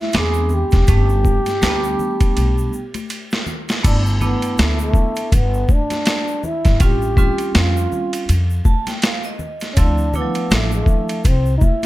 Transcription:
0.00 0.16 E4 medium
0.13 0.62 E2 medium
0.13 0.76 G#3 medium
0.13 0.76 B3 medium
0.13 0.76 C4 medium
0.13 0.76 D4 medium
0.13 snare loud
0.13 hi-hat pedal medium
0.13 ride medium
0.13 shaker medium
0.18 0.56 G#4 loud
0.34 shaker soft
0.49 low conga medium
0.49 shaker soft
0.54 3.12 G4 loud
0.71 0.85 E1 medium
0.71 kick medium
0.71 snare soft
0.71 ride soft
0.71 shaker soft
0.87 1.36 G1 medium
0.87 1.44 G3 medium
0.87 1.44 A3 medium
0.87 1.44 B3 medium
0.87 0.96 C#4 medium
0.87 kick loud
0.87 ride medium
0.87 shaker medium
0.96 1.48 D4 medium
1.09 shaker soft
1.25 kick medium
1.25 high conga soft
1.25 shaker soft
1.46 snare soft
1.46 ride soft
1.46 shaker soft
1.62 1.92 D2 medium
1.62 2.69 G3 medium
1.62 2.69 A3 medium
1.62 1.70 A#3 medium
1.62 2.70 D4 medium
1.62 snare loud
1.62 hi-hat pedal soft
1.62 ride medium
1.62 shaker medium
1.69 2.73 B3 medium
1.84 shaker soft
1.99 low conga soft
1.99 shaker soft
2.20 kick medium
2.20 ride medium
2.20 shaker soft
2.36 2.66 B1 medium
2.36 ride medium
2.36 high conga soft
2.36 shaker medium
2.58 shaker soft
2.73 shaker medium
2.94 ride medium
2.94 high conga medium
2.94 shaker soft
3.10 hi-hat pedal medium
3.10 ride medium
3.10 shaker medium
3.31 snare medium
3.31 shaker soft
3.46 low conga medium
3.46 shaker soft
3.69 snare medium
3.69 ride soft
3.69 shaker soft
3.83 4.32 G1 loud
3.83 4.12 A3 medium
3.83 4.12 B3 medium
3.83 4.13 D4 medium
3.83 4.02 D4 medium
3.83 4.13 E4 medium
3.83 kick loud
3.83 crash medium
3.83 ride medium
3.83 shaker medium
4.06 shaker soft
4.21 5.29 A3 medium
4.21 5.29 B3 medium
4.21 4.63 B3 medium
4.21 5.29 D4 medium
4.21 5.29 E4 medium
4.21 high conga soft
4.21 low conga medium
4.21 shaker medium
4.42 ride medium
4.42 shaker soft
4.58 4.89 D2 medium
4.58 4.81 A3 medium
4.58 snare loud
4.58 hi-hat pedal soft
4.58 ride medium
4.58 shaker medium
4.79 5.37 A3 medium
4.79 shaker medium
4.94 kick medium
4.94 low conga medium
4.94 shaker soft
5.16 ride medium
5.16 shaker soft
5.32 5.63 G1 medium
5.32 5.75 B3 medium
5.32 kick medium
5.32 ride medium
5.32 shaker medium
5.54 shaker soft
5.69 kick medium
5.69 high conga medium
5.69 shaker medium
5.73 6.48 D4 medium
5.90 snare soft
5.90 ride medium
5.90 high conga medium
5.90 shaker soft
6.06 snare loud
6.06 hi-hat pedal medium
6.06 ride medium
6.06 shaker medium
6.28 shaker soft
6.44 6.85 E4 medium
6.44 low conga medium
6.44 shaker soft
6.65 6.78 G1 loud
6.65 kick medium
6.65 snare soft
6.65 ride soft
6.65 shaker soft
6.80 7.28 A1 medium
6.80 7.09 G3 medium
6.80 7.09 C4 medium
6.80 7.09 C#4 medium
6.80 7.09 F4 medium
6.80 7.59 G4 loud
6.80 kick loud
6.80 ride medium
6.80 shaker medium
7.02 shaker soft
7.17 8.25 G3 medium
7.17 8.25 C4 medium
7.17 8.25 C#4 medium
7.17 8.25 F4 medium
7.17 kick medium
7.17 high conga soft
7.17 low conga medium
7.17 shaker soft
7.38 ride medium
7.38 shaker soft
7.55 7.85 F2 medium
7.55 8.30 F4 medium
7.55 snare loud
7.55 hi-hat pedal medium
7.55 ride medium
7.55 shaker medium
7.77 shaker medium
7.92 low conga medium
7.92 shaker soft
8.13 ride medium
8.13 shaker soft
8.29 8.59 F2 medium
8.29 ride medium
8.29 shaker medium
8.50 shaker soft
8.65 8.85 A5 medium
8.65 kick medium
8.65 high conga medium
8.65 shaker soft
8.87 9.02 G5 medium
8.87 snare soft
8.87 ride medium
8.87 high conga medium
8.87 shaker soft
9.02 9.23 F5 medium
9.02 snare loud
9.02 hi-hat pedal medium
9.02 ride medium
9.02 shaker medium
9.24 9.73 D#5 medium
9.24 shaker soft
9.39 low conga medium
9.39 shaker soft
9.60 snare soft
9.60 ride soft
9.60 shaker soft
9.73 10.25 D2 medium
9.73 9.82 C#4 medium
9.73 kick loud
9.73 ride medium
9.73 shaker medium
9.77 10.05 F3 medium
9.77 10.06 A3 medium
9.77 10.06 C4 medium
9.77 10.18 D4 medium
9.77 10.06 E4 medium
9.98 shaker soft
10.14 11.22 A3 medium
10.14 10.55 B3 medium
10.14 11.22 D4 medium
10.14 11.22 E4 medium
10.14 high conga medium
10.14 low conga medium
10.14 shaker medium
10.21 11.25 F3 medium
10.34 ride medium
10.34 shaker soft
10.50 10.81 A1 medium
10.50 10.74 A3 medium
10.50 snare loud
10.50 hi-hat pedal medium
10.50 ride medium
10.50 shaker medium
10.72 11.29 A3 medium
10.72 shaker medium
10.86 kick medium
10.86 low conga medium
10.86 shaker soft
11.09 ride medium
11.09 shaker soft
11.24 11.55 C2 medium
11.24 11.57 C4 medium
11.24 kick medium
11.24 ride medium
11.24 shaker medium
11.46 shaker soft
11.58 11.65 D#4 medium
11.58 kick medium
11.58 high conga medium
11.58 shaker medium
11.63 11.85 E4 loud

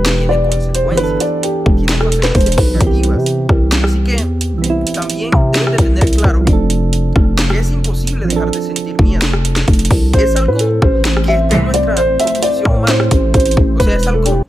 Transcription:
0.00 0.87 E1 loud
0.00 0.90 E3 medium
0.00 0.93 B3 medium
0.00 0.95 D4 medium
0.00 0.97 G4 medium
0.00 0.26 B4 medium
0.06 snare loud
0.06 closed hi-hat medium
0.29 0.72 D5 medium
0.52 closed hi-hat medium
0.74 0.95 C5 medium
0.74 closed hi-hat medium
0.86 1.19 G1 loud
0.92 2.74 E3 medium
0.92 2.76 B3 medium
0.97 2.78 D4 medium
0.97 1.18 B4 loud
0.97 closed hi-hat medium
1.03 2.80 A4 medium
1.20 1.41 D5 medium
1.20 closed hi-hat medium
1.43 1.97 G4 medium
1.43 closed hi-hat medium
1.66 2.32 E1 loud
1.66 kick loud
1.89 snare loud
1.89 closed hi-hat medium
2.00 2.21 A4 medium
2.00 cross-stick medium
2.12 closed hi-hat medium
2.23 2.33 B4 medium
2.23 snare medium
2.23 closed hi-hat medium
2.35 2.57 E1 loud
2.35 2.55 C5 medium
2.35 kick medium
2.35 closed hi-hat soft
2.41 closed hi-hat medium
2.46 closed hi-hat medium
2.52 closed hi-hat medium
2.57 2.80 B1 loud
2.57 2.78 B4 medium
2.57 kick medium
2.57 open hi-hat medium
2.75 4.57 E3 medium
2.75 4.59 B3 medium
2.81 3.16 C2 loud
2.81 4.61 C4 medium
2.81 kick loud
2.81 closed hi-hat medium
2.87 4.63 G4 medium
3.03 closed hi-hat medium
3.15 3.48 C3 loud
3.26 closed hi-hat medium
3.49 4.20 C2 loud
3.49 kick loud
3.49 cross-stick medium
3.72 snare loud
3.72 closed hi-hat medium
3.84 cross-stick loud
4.18 4.54 E2 loud
4.18 closed hi-hat medium
4.41 closed hi-hat medium
4.52 4.85 C2 loud
4.58 6.40 E3 medium
4.58 6.42 B3 medium
4.64 6.44 C4 medium
4.64 closed hi-hat medium
4.70 6.46 E4 medium
4.87 closed hi-hat medium
4.94 closed hi-hat medium
5.02 closed hi-hat soft
5.10 closed hi-hat medium
5.32 5.76 C3 loud
5.32 kick loud
5.32 cross-stick medium
5.55 snare loud
5.55 closed hi-hat medium
5.67 cross-stick loud
5.78 6.00 C2 loud
5.78 kick medium
5.78 closed hi-hat medium
6.01 6.23 C2 loud
6.01 kick medium
6.01 closed hi-hat medium
6.07 closed hi-hat medium
6.13 closed hi-hat medium
6.18 closed hi-hat medium
6.24 6.46 C2 loud
6.24 kick medium
6.41 8.23 F3 medium
6.41 8.26 C4 medium
6.47 7.13 F1 loud
6.47 8.28 D4 medium
6.47 kick loud
6.47 closed hi-hat medium
6.53 8.30 A4 medium
6.70 closed hi-hat medium
6.93 closed hi-hat medium
7.16 8.20 F1 loud
7.16 kick loud
7.16 cross-stick medium
7.39 snare loud
7.39 closed hi-hat medium
7.50 cross-stick medium
7.84 closed hi-hat medium
8.07 closed hi-hat medium
8.19 8.51 A1 loud
8.24 10.07 F3 medium
8.24 10.09 C4 medium
8.30 10.11 D4 medium
8.30 closed hi-hat medium
8.36 10.13 A4 medium
8.53 closed hi-hat medium
8.76 closed hi-hat medium
8.99 9.65 F1 loud
8.99 kick medium
9.22 snare loud
9.22 closed hi-hat medium
9.33 cross-stick medium
9.45 closed hi-hat medium
9.56 snare medium
9.56 closed hi-hat medium
9.68 9.90 F1 loud
9.68 kick medium
9.68 closed hi-hat soft
9.73 closed hi-hat medium
9.79 closed hi-hat medium
9.85 closed hi-hat medium
9.91 10.13 C2 loud
9.91 kick medium
9.91 open hi-hat medium
10.13 10.49 A1 loud
10.13 13.76 A3 medium
10.13 13.76 C4 medium
10.13 14.43 E4 medium
10.13 13.76 C5 medium
10.13 10.46 C5 loud
10.13 kick loud
10.13 closed hi-hat medium
10.36 closed hi-hat medium
10.48 10.80 A2 medium
10.48 10.58 B4 medium
10.59 10.80 A4 medium
10.59 closed hi-hat medium
10.82 11.52 A1 loud
10.82 11.25 C5 medium
10.82 kick loud
10.82 cross-stick medium
11.05 snare loud
11.05 closed hi-hat medium
11.17 cross-stick loud
11.28 11.71 E5 medium
11.51 11.87 C2 loud
11.51 11.70 C2 loud
11.51 11.70 A2 loud
11.51 11.70 E3 loud
11.51 closed hi-hat medium
11.74 11.94 D5 medium
11.74 closed hi-hat medium
11.85 12.18 A1 loud
11.97 12.17 C5 loud
11.97 closed hi-hat medium
12.20 12.40 E5 medium
12.20 closed hi-hat medium
12.27 closed hi-hat medium
12.35 closed hi-hat soft
12.42 12.85 D5 medium
12.42 closed hi-hat medium
12.65 13.09 A2 loud
12.65 kick loud
12.65 cross-stick medium
12.88 13.31 C5 medium
12.88 snare loud
12.88 closed hi-hat medium
13.00 cross-stick loud
13.11 13.33 A1 loud
13.11 kick medium
13.11 closed hi-hat medium
13.34 13.56 A1 loud
13.34 13.54 C5 medium
13.34 kick loud
13.34 closed hi-hat medium
13.40 closed hi-hat medium
13.46 closed hi-hat medium
13.51 closed hi-hat medium
13.57 13.79 A1 loud
13.57 kick loud
13.80 14.43 E1 loud
13.80 14.43 G3 medium
13.80 14.43 D4 medium
13.80 14.12 B4 loud
13.80 14.43 D5 medium
13.80 kick loud
13.80 closed hi-hat medium
14.03 closed hi-hat medium
14.14 14.24 A4 medium
14.25 14.43 G4 medium
14.25 closed hi-hat medium

